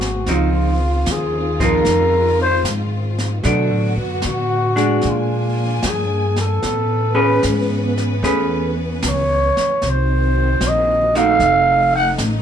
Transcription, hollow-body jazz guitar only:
0, 0, Header, 1, 2, 480
1, 0, Start_track
1, 0, Tempo, 793651
1, 167, Time_signature, 4, 2, 24, 8
1, 7510, End_track
2, 0, Start_track
2, 0, Title_t, "Hollow-body jazz guitar"
2, 0, Program_c, 0, 26
2, 170, Note_on_c, 0, 53, 44
2, 172, Note_on_c, 0, 60, 48
2, 176, Note_on_c, 0, 63, 55
2, 461, Note_off_c, 0, 53, 0
2, 462, Note_off_c, 0, 60, 0
2, 464, Note_off_c, 0, 63, 0
2, 968, Note_on_c, 0, 53, 56
2, 970, Note_on_c, 0, 60, 62
2, 980, Note_on_c, 0, 63, 63
2, 1573, Note_off_c, 0, 53, 0
2, 1574, Note_off_c, 0, 60, 0
2, 1579, Note_off_c, 0, 63, 0
2, 2078, Note_on_c, 0, 54, 57
2, 2078, Note_on_c, 0, 57, 55
2, 2088, Note_on_c, 0, 62, 62
2, 2373, Note_off_c, 0, 57, 0
2, 2374, Note_off_c, 0, 54, 0
2, 2379, Note_off_c, 0, 62, 0
2, 2879, Note_on_c, 0, 62, 63
2, 2880, Note_on_c, 0, 56, 61
2, 3491, Note_off_c, 0, 62, 0
2, 3492, Note_off_c, 0, 56, 0
2, 4323, Note_on_c, 0, 61, 71
2, 4323, Note_on_c, 0, 68, 65
2, 4323, Note_on_c, 0, 71, 68
2, 4938, Note_off_c, 0, 61, 0
2, 4938, Note_off_c, 0, 68, 0
2, 4938, Note_off_c, 0, 71, 0
2, 4977, Note_on_c, 0, 57, 48
2, 4981, Note_on_c, 0, 61, 47
2, 4983, Note_on_c, 0, 68, 48
2, 4985, Note_on_c, 0, 71, 52
2, 5271, Note_off_c, 0, 57, 0
2, 5272, Note_off_c, 0, 61, 0
2, 5273, Note_off_c, 0, 68, 0
2, 5275, Note_off_c, 0, 71, 0
2, 6746, Note_on_c, 0, 63, 62
2, 6747, Note_on_c, 0, 57, 58
2, 6749, Note_on_c, 0, 66, 60
2, 7344, Note_off_c, 0, 57, 0
2, 7344, Note_off_c, 0, 63, 0
2, 7345, Note_off_c, 0, 66, 0
2, 7510, End_track
0, 0, End_of_file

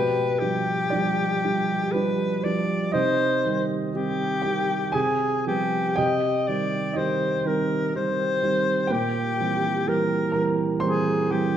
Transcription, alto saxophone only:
0, 0, Header, 1, 2, 480
1, 0, Start_track
1, 0, Key_signature, -3, "minor"
1, 0, Tempo, 1013514
1, 1391, Time_signature, 3, 2, 24, 8
1, 2823, Tempo, 985222
1, 3783, Tempo, 963082
1, 5594, End_track
2, 0, Start_track
2, 0, Title_t, "Alto saxophone"
2, 0, Program_c, 0, 65
2, 0, Note_on_c, 0, 71, 77
2, 183, Note_on_c, 0, 67, 74
2, 190, Note_off_c, 0, 71, 0
2, 907, Note_on_c, 0, 71, 68
2, 914, Note_off_c, 0, 67, 0
2, 1153, Note_on_c, 0, 74, 71
2, 1160, Note_off_c, 0, 71, 0
2, 1384, Note_off_c, 0, 74, 0
2, 1387, Note_on_c, 0, 72, 76
2, 1727, Note_off_c, 0, 72, 0
2, 1863, Note_on_c, 0, 67, 67
2, 2339, Note_on_c, 0, 68, 63
2, 2346, Note_off_c, 0, 67, 0
2, 2583, Note_off_c, 0, 68, 0
2, 2589, Note_on_c, 0, 67, 67
2, 2828, Note_on_c, 0, 75, 74
2, 2835, Note_off_c, 0, 67, 0
2, 3074, Note_on_c, 0, 74, 68
2, 3081, Note_off_c, 0, 75, 0
2, 3311, Note_on_c, 0, 72, 68
2, 3318, Note_off_c, 0, 74, 0
2, 3555, Note_on_c, 0, 70, 58
2, 3563, Note_off_c, 0, 72, 0
2, 3789, Note_off_c, 0, 70, 0
2, 3796, Note_on_c, 0, 72, 74
2, 4273, Note_on_c, 0, 67, 72
2, 4281, Note_off_c, 0, 72, 0
2, 4755, Note_on_c, 0, 70, 73
2, 4762, Note_off_c, 0, 67, 0
2, 5100, Note_off_c, 0, 70, 0
2, 5230, Note_on_c, 0, 68, 64
2, 5469, Note_on_c, 0, 67, 69
2, 5476, Note_off_c, 0, 68, 0
2, 5594, Note_off_c, 0, 67, 0
2, 5594, End_track
0, 0, End_of_file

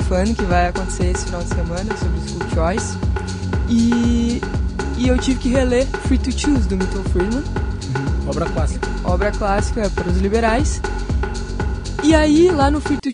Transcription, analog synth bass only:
0, 0, Header, 1, 2, 480
1, 0, Start_track
1, 0, Tempo, 504202
1, 962, Time_signature, 4, 2, 24, 8
1, 12372, End_track
2, 0, Start_track
2, 0, Title_t, "Analog synth bass"
2, 0, Program_c, 0, 38
2, 2, Note_on_c, 0, 37, 94
2, 316, Note_off_c, 0, 37, 0
2, 374, Note_on_c, 0, 30, 80
2, 674, Note_off_c, 0, 30, 0
2, 722, Note_on_c, 0, 30, 86
2, 903, Note_off_c, 0, 30, 0
2, 962, Note_on_c, 0, 30, 103
2, 1276, Note_off_c, 0, 30, 0
2, 1335, Note_on_c, 0, 30, 96
2, 1635, Note_off_c, 0, 30, 0
2, 1684, Note_on_c, 0, 30, 88
2, 1779, Note_off_c, 0, 30, 0
2, 1921, Note_on_c, 0, 37, 98
2, 2236, Note_off_c, 0, 37, 0
2, 2293, Note_on_c, 0, 30, 81
2, 2594, Note_off_c, 0, 30, 0
2, 2645, Note_on_c, 0, 30, 89
2, 2824, Note_off_c, 0, 30, 0
2, 2882, Note_on_c, 0, 30, 98
2, 3196, Note_off_c, 0, 30, 0
2, 3252, Note_on_c, 0, 30, 97
2, 3554, Note_off_c, 0, 30, 0
2, 3599, Note_on_c, 0, 30, 91
2, 3696, Note_off_c, 0, 30, 0
2, 3841, Note_on_c, 0, 37, 100
2, 4156, Note_off_c, 0, 37, 0
2, 4207, Note_on_c, 0, 30, 79
2, 4558, Note_on_c, 0, 37, 98
2, 4572, Note_off_c, 0, 30, 0
2, 4741, Note_off_c, 0, 37, 0
2, 4801, Note_on_c, 0, 30, 98
2, 5115, Note_off_c, 0, 30, 0
2, 5168, Note_on_c, 0, 30, 101
2, 5471, Note_off_c, 0, 30, 0
2, 5519, Note_on_c, 0, 30, 93
2, 5616, Note_off_c, 0, 30, 0
2, 5757, Note_on_c, 0, 37, 101
2, 6074, Note_off_c, 0, 37, 0
2, 6129, Note_on_c, 0, 30, 85
2, 6432, Note_off_c, 0, 30, 0
2, 6479, Note_on_c, 0, 30, 85
2, 6661, Note_off_c, 0, 30, 0
2, 6719, Note_on_c, 0, 30, 100
2, 7035, Note_off_c, 0, 30, 0
2, 7093, Note_on_c, 0, 30, 102
2, 7394, Note_off_c, 0, 30, 0
2, 7443, Note_on_c, 0, 30, 94
2, 7538, Note_off_c, 0, 30, 0
2, 7682, Note_on_c, 0, 37, 105
2, 7996, Note_off_c, 0, 37, 0
2, 8055, Note_on_c, 0, 30, 79
2, 8355, Note_off_c, 0, 30, 0
2, 8403, Note_on_c, 0, 30, 83
2, 8583, Note_off_c, 0, 30, 0
2, 8640, Note_on_c, 0, 30, 97
2, 8955, Note_off_c, 0, 30, 0
2, 9011, Note_on_c, 0, 30, 103
2, 9313, Note_off_c, 0, 30, 0
2, 9359, Note_on_c, 0, 30, 93
2, 9456, Note_off_c, 0, 30, 0
2, 9601, Note_on_c, 0, 37, 105
2, 9916, Note_off_c, 0, 37, 0
2, 9971, Note_on_c, 0, 30, 83
2, 10273, Note_off_c, 0, 30, 0
2, 10320, Note_on_c, 0, 30, 87
2, 10502, Note_off_c, 0, 30, 0
2, 10561, Note_on_c, 0, 30, 94
2, 10875, Note_off_c, 0, 30, 0
2, 10932, Note_on_c, 0, 30, 103
2, 11233, Note_off_c, 0, 30, 0
2, 11280, Note_on_c, 0, 30, 94
2, 11377, Note_off_c, 0, 30, 0
2, 11521, Note_on_c, 0, 37, 105
2, 11836, Note_off_c, 0, 37, 0
2, 11892, Note_on_c, 0, 28, 88
2, 11971, Note_off_c, 0, 28, 0
2, 12238, Note_on_c, 0, 30, 86
2, 12372, Note_off_c, 0, 30, 0
2, 12372, End_track
0, 0, End_of_file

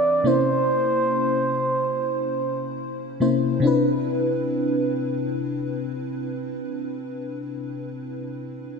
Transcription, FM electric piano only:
0, 0, Header, 1, 2, 480
1, 0, Start_track
1, 0, Key_signature, 0, "major"
1, 0, Tempo, 845070
1, 144, Time_signature, 4, 2, 24, 8
1, 4998, End_track
2, 0, Start_track
2, 0, Title_t, "FM electric piano"
2, 0, Program_c, 0, 5
2, 0, Control_c, 0, 64, 127
2, 0, Note_on_c, 0, 48, 78
2, 0, Note_on_c, 0, 52, 75
2, 0, Note_on_c, 0, 60, 75
2, 0, Note_on_c, 0, 62, 73
2, 0, Note_on_c, 0, 71, 89
2, 117, Note_off_c, 0, 48, 0
2, 118, Note_off_c, 0, 60, 0
2, 121, Note_off_c, 0, 62, 0
2, 123, Note_off_c, 0, 52, 0
2, 126, Note_off_c, 0, 71, 0
2, 136, Note_on_c, 0, 48, 64
2, 140, Note_on_c, 0, 58, 62
2, 144, Note_on_c, 0, 61, 60
2, 150, Note_on_c, 0, 64, 64
2, 152, Control_c, 0, 64, 0
2, 155, Note_on_c, 0, 72, 69
2, 243, Control_c, 0, 64, 127
2, 1797, Note_off_c, 0, 48, 0
2, 1799, Note_off_c, 0, 58, 0
2, 1802, Note_off_c, 0, 61, 0
2, 1805, Note_off_c, 0, 64, 0
2, 1807, Note_off_c, 0, 72, 0
2, 1819, Note_on_c, 0, 48, 64
2, 1822, Note_on_c, 0, 58, 60
2, 1825, Note_on_c, 0, 61, 59
2, 1826, Note_on_c, 0, 64, 60
2, 1829, Note_on_c, 0, 72, 71
2, 2038, Note_off_c, 0, 48, 0
2, 2045, Note_on_c, 0, 48, 79
2, 2055, Note_on_c, 0, 60, 71
2, 2063, Note_off_c, 0, 58, 0
2, 2065, Note_off_c, 0, 61, 0
2, 2065, Note_off_c, 0, 64, 0
2, 2066, Note_on_c, 0, 62, 77
2, 2067, Note_off_c, 0, 72, 0
2, 2071, Control_c, 0, 64, 0
2, 2075, Note_on_c, 0, 64, 74
2, 2084, Note_on_c, 0, 71, 88
2, 2162, Control_c, 0, 64, 127
2, 4146, Note_off_c, 0, 48, 0
2, 4156, Note_off_c, 0, 60, 0
2, 4167, Note_off_c, 0, 62, 0
2, 4176, Note_off_c, 0, 64, 0
2, 4185, Note_off_c, 0, 71, 0
2, 4998, End_track
0, 0, End_of_file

